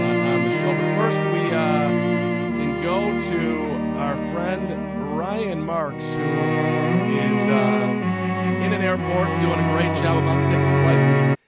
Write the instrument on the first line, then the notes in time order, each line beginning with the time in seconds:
cello
Already playing: A#2 F3 D4 F4
0.52 D#3 G3 D#4
0.99 G4
1.49 A#2 F3 D4 F4
2.54 D#2 G3 A#3 F4
3.65 G3 A#3 D#4
5.89 B2 D#3 D#4 F#4
7.00 G#3 B3
8.02 G#2 F#3 C#4 F#4
8.51 B3
8.99 F#2 E3 C#4 F#4
9.48 D#4
9.98 C#3 E4 F#4
10.95 A#2 D#4